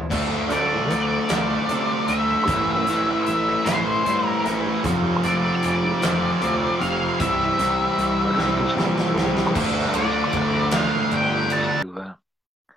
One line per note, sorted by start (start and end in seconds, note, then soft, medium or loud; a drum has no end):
0.00 0.11 G3 medium
0.00 0.11 C4 medium
0.00 0.11 E4 medium
0.11 0.38 D2 medium
0.11 0.49 D3 medium
0.11 0.50 A3 medium
0.11 0.49 D4 medium
0.11 0.50 F4 loud
0.11 kick loud
0.11 crash loud
0.50 0.78 D2 medium
0.50 1.28 D3 medium
0.50 1.29 A3 medium
0.50 1.28 D4 medium
0.50 1.28 F4 medium
0.50 0.90 D5 medium
0.50 closed hi-hat medium
0.90 1.18 D2 medium
0.90 2.07 D3 medium
0.90 2.07 D5 medium
0.90 closed hi-hat medium
1.29 1.57 D2 medium
1.29 1.68 D3 medium
1.29 1.69 A3 loud
1.29 1.69 D4 loud
1.29 1.69 F4 loud
1.29 snare loud
1.29 closed hi-hat loud
1.69 1.96 C3 medium
1.69 2.07 D3 medium
1.69 2.08 A3 medium
1.69 2.08 D4 medium
1.69 2.09 F4 medium
1.69 closed hi-hat medium
2.07 2.35 D2 medium
2.07 2.46 D3 medium
2.07 2.48 A3 medium
2.07 2.46 D4 medium
2.07 2.46 F4 medium
2.07 3.24 E5 loud
2.07 closed hi-hat medium
2.47 2.75 A1 loud
2.47 2.86 A2 medium
2.47 2.87 E3 medium
2.47 2.88 A3 loud
2.47 2.88 C4 loud
2.47 2.88 E4 loud
2.47 kick loud
2.47 closed hi-hat medium
2.87 3.14 A1 medium
2.87 3.64 A2 medium
2.87 3.65 E3 medium
2.87 3.65 A3 medium
2.87 3.66 C4 medium
2.87 3.66 E4 medium
2.87 closed hi-hat medium
3.25 3.54 A1 medium
3.25 4.43 E3 medium
3.25 3.67 E5 medium
3.25 closed hi-hat medium
3.65 3.94 A1 medium
3.65 4.04 A2 loud
3.65 4.04 E3 loud
3.65 4.04 A3 loud
3.65 4.06 C4 loud
3.65 4.05 E4 loud
3.65 4.26 C5 medium
3.65 snare loud
3.65 closed hi-hat loud
4.05 4.33 G2 medium
4.05 4.43 A2 medium
4.05 4.44 E3 medium
4.05 4.44 A3 medium
4.05 4.46 C4 medium
4.05 4.45 E4 medium
4.05 closed hi-hat medium
4.26 4.50 A#4 medium
4.44 4.72 A1 medium
4.44 4.82 A2 medium
4.44 4.82 E3 medium
4.44 4.82 A3 medium
4.44 4.85 C4 medium
4.44 4.82 E4 medium
4.44 closed hi-hat medium
4.84 5.11 F1 loud
4.84 5.22 F2 loud
4.84 5.23 C3 loud
4.84 5.22 F3 loud
4.84 5.22 A3 loud
4.84 5.23 C4 loud
4.84 5.23 F4 loud
4.84 kick loud
4.84 closed hi-hat medium
5.23 5.50 F1 medium
5.23 6.01 F2 medium
5.23 6.02 C3 loud
5.23 6.00 F3 medium
5.23 6.00 A3 loud
5.23 6.02 C4 loud
5.23 6.01 F4 medium
5.23 5.63 D5 medium
5.23 closed hi-hat medium
5.63 5.90 F1 medium
5.63 6.80 D5 medium
5.63 closed hi-hat medium
6.02 6.30 F1 medium
6.02 6.40 F2 loud
6.02 6.40 C3 loud
6.02 6.40 F3 loud
6.02 6.41 A3 loud
6.02 6.40 C4 loud
6.02 6.41 F4 loud
6.02 snare loud
6.02 closed hi-hat loud
6.41 6.69 D2 medium
6.41 6.78 F2 medium
6.41 6.79 C3 medium
6.41 6.80 F3 medium
6.41 6.80 A3 medium
6.41 6.81 C4 medium
6.41 6.81 F4 medium
6.41 closed hi-hat medium
6.80 7.08 F1 medium
6.80 7.17 F2 medium
6.80 7.18 C3 medium
6.80 7.18 F3 medium
6.80 7.18 A3 medium
6.80 7.18 C4 medium
6.80 7.19 F4 medium
6.80 7.19 F5 loud
6.80 closed hi-hat medium
7.19 7.47 C2 loud
7.19 7.57 C3 loud
7.19 7.58 E3 loud
7.19 7.58 G3 loud
7.19 7.59 C4 loud
7.19 7.59 E4 loud
7.19 9.12 E5 medium
7.19 kick loud
7.19 closed hi-hat loud
7.58 7.86 C2 medium
7.58 8.37 C3 medium
7.58 8.37 E3 medium
7.58 8.37 G3 medium
7.58 8.38 C4 medium
7.58 8.38 E4 medium
7.58 closed hi-hat medium
7.98 8.25 C2 medium
7.98 closed hi-hat medium
8.38 8.65 C2 medium
8.38 8.76 C3 loud
8.38 8.77 E3 loud
8.38 8.77 G3 loud
8.38 8.78 C4 loud
8.38 8.77 E4 loud
8.38 snare medium
8.77 9.04 A#2 medium
8.77 9.15 C3 medium
8.77 9.16 E3 medium
8.77 9.16 G3 medium
8.77 9.17 C4 medium
8.77 9.17 E4 medium
8.77 snare medium
8.98 snare medium
9.15 9.42 C2 medium
9.15 9.53 C3 medium
9.15 9.54 E3 medium
9.15 9.54 G3 loud
9.15 9.54 C4 medium
9.15 9.54 E4 medium
9.15 snare medium
9.37 snare medium
9.55 9.84 D2 medium
9.55 11.82 D3 medium
9.55 11.82 A3 medium
9.55 11.82 D4 loud
9.55 11.82 F4 loud
9.55 kick loud
9.55 crash loud
9.93 10.22 D2 medium
9.93 10.74 D5 medium
9.93 ride medium
10.33 10.90 D2 medium
10.33 kick medium
10.33 ride medium
10.71 11.82 A3 medium
10.71 11.82 D4 medium
10.71 11.10 F5 medium
10.71 snare loud
10.71 ride loud
10.75 11.82 D3 medium
11.11 11.69 G1 medium
11.11 11.52 G5 loud
11.11 ride medium
11.50 11.82 A5 loud
11.50 ride medium